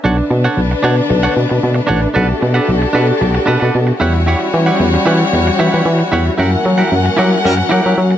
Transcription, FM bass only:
0.05 B1
0.31 B2
0.57 B1
0.84 B2
1.10 B1
1.37 B2
1.51 B2
1.63 B2
1.90 A1
2.16 B1
2.42 B2
2.69 B1
2.95 B2
3.21 B1
3.48 B2
3.62 B2
3.75 B2
4.01 E2
4.54 E3
4.80 E2
5.06 E3
5.33 E2
5.60 E3
5.74 E3
5.86 E3
6.13 E2
6.39 F#2
6.66 F#3
6.92 F#2
7.19 F#3
7.45 F#2
7.72 F#3
7.86 F#3
7.98 F#3

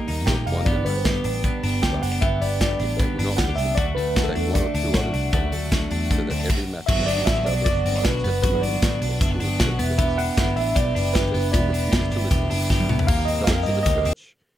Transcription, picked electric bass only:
0.09 D#2
0.27 A#2
0.47 F1
0.66 G1
0.85 G1
1.25 A1
1.64 G1
1.83 D2
2.02 F#1
2.22 G1
2.40 G1
2.80 A1
3.19 G1
3.39 D2
3.58 C2
3.77 D2
3.97 D2
4.36 E2
4.75 D2
4.94 A2
5.13 C2
5.33 D2
5.52 D2
5.91 E2
6.31 D2
6.89 G1
7.27 A1
7.47 B1
7.66 F#1
7.86 G1
8.05 B1
8.25 F#1
8.44 G1
8.83 A1
9.02 B1
9.21 F#1
9.41 G1
9.60 B1
9.79 E1
10.38 G1
10.57 A1
10.76 B1
10.96 F#1
11.16 G1
11.34 F#1
11.54 E1
11.93 F#1
12.12 G1
12.31 E1
12.51 F#1
12.70 G1
12.89 C2
13.09 D#2
13.47 F2
13.66 G2
13.86 D2
14.05 D#2

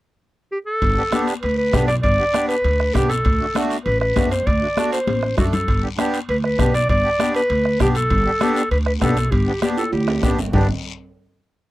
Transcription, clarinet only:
0.52 G4
0.66 A4
1.42 B4
1.58 B4
1.88 D5
2.03 D5
2.48 B4
2.94 G4
3.09 A4
3.85 B4
4.00 B4
4.31 C5
4.47 D5
4.93 C5
5.38 F#4
5.53 A4
6.30 B4
6.45 B4
6.75 D5
6.90 D5
7.36 B4
7.81 G4
7.96 A4
8.72 B4
8.87 B4
9.01 A4
9.31 G4
9.63 G4
9.78 A4
9.93 G4
10.54 D4

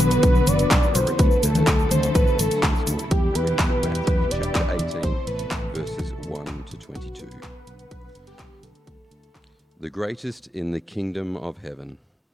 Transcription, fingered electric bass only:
0.00 B1
0.23 B1
0.47 F#1
0.71 B1
0.95 B1
1.19 D2
1.43 D2
1.67 D2
1.91 D2
2.15 A1
2.39 A1
2.63 D2
2.87 D2
3.11 E2
3.35 E2
3.59 E2
3.83 E2
4.07 E2
4.31 E1
4.55 E2
4.79 E2
5.03 A1
5.27 A1
5.51 A1
5.75 A1
5.99 E2
6.23 E2
6.47 A1
6.71 A1
6.95 B1
7.19 B1
7.43 B1
7.67 B1
7.91 B1
8.15 F#1
8.39 B1
8.63 B1
8.87 D2
9.11 D2
9.35 D2
9.59 D2
9.83 A1
10.07 A1
10.31 D2
10.55 D2

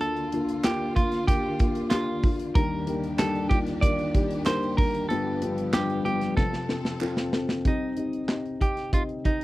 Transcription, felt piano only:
Already playing: D2 D3 A#3 D4 F4
0.34 A#3 D4 F4
0.65 A#3 D4 F4
0.97 A#3 D4 F4
1.28 A#3 D4 G4
1.60 A#3 D4 F4
1.92 A#3 D4 G4
2.24 A#3 D4 F4
2.56 D#2 D#3 G3 A#3 D4 D#4 A#4
2.87 G3 A#3 D4 D#4 A#4
3.19 G3 A#3 D4 D#4 G4
3.51 G3 A#3 D4 D#4 F4
3.82 G3 A#3 D4 D#4 A#4
4.14 G3 A#3 D4 D#4 G4
4.46 G3 A#3 D4 D#4 A#4
4.78 G3 A#3 D4 D#4 A#4
5.10 G1 G2 G3 B3 D4 F4 B4
5.42 G3 B3 D4 F4 B4
5.74 G3 B3 D4 F4 B4
6.05 G3 B3 D4 F4 B4
6.38 F1 F2 C4 F4 A4
6.69 C4 F4 A4
7.01 C4 F4 A4
7.33 C4 F4 A4
7.65 C2 C3 C4 D#4 G4 D#5
7.97 C4 D#4 G4 D#5
8.29 C4 D#4 G4 D#5
8.60 C4 D#4 G4 D#5
8.93 C4 D#4 G4 D#5
9.25 C4 D#4 G4 D#5

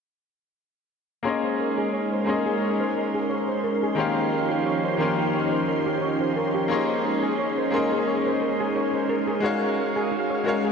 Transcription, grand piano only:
1.23 A#3 C#4 G#4 C6
1.28 D#5
2.24 A#3 G#4 C6
2.29 C#4 D#5
3.95 D#3 A#3 G4 C6
3.99 C#4 F5
4.97 D#3 A#3 G4 C6
5.01 C#4 F5
6.68 A#3 G#4 C6
6.72 C#4 D#5
7.70 A#3 G#4 C6
7.75 C#4 D#5
9.40 G#3 F#4 A#4
9.44 C#5 F5
10.44 G#3 F#4 A#4
10.48 C#5 F5

